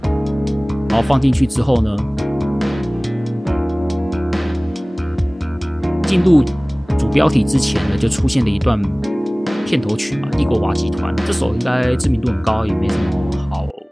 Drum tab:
HH |xxxxxxxxxxxxxxxx|xxxxxxxxxxxxxxxx|xxxxxxxxxxxxxxxx|xxxxxxxxxxxxxxxx|
SD |----o-------o---|----o-------o---|----o-------o---|----o-------o---|
BD |o-----o-o-------|o-------o-------|o-----o-o-------|o-------o-------|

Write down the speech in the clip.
然后放进去之后呢，进入主标题之前呢，就出现了一段片头曲嘛，《帝国华集团》这首应该知名度很高，也没什么好